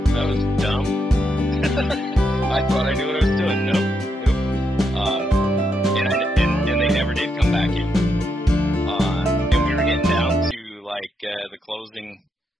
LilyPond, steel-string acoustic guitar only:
\new Staff \with { instrumentName = "Steel-string acoustic guitar" } { \time 4/4 \key c \major \tempo 4 = 114 <g, d g b d' g'>8 <g b d' g'>8 <g b d' g'>8 <g b d' g'>8 <g, d g b d' g'>8 <g b d' g'>8 <g b d' g'>8 <g b d' g'>8 | <c g c' e' g'>8 <c' e' g'>8 <g c' e' g'>8 <c' e' g'>8 <c g c' e' g'>8 <c' e' g'>8 <g c' e' g'>8 <c' e' g'>8 | <c g c' e' g'>8 <c' e' g'>8 <g c' e' g'>8 <c' e' g'>8 <c g c' e' g'>8 <c' e' g'>8 <g c' e' g'>8 <c' e' g'>8 | <d f d' f' a'>8 <d' f' a'>8 <f d' f' a'>8 <d' f' a'>8 <d f d' f' a'>8 <d' f' a'>8 <f d' f' a'>8 <d' f' a'>8 |
<d f d' f' a'>8 <d' f' a'>8 <f d' f' a'>8 <d' f' a'>8 <d f d' f' a'>8 <d' f' a'>8 <f d' f' a'>8 <d' f' a'>8 | }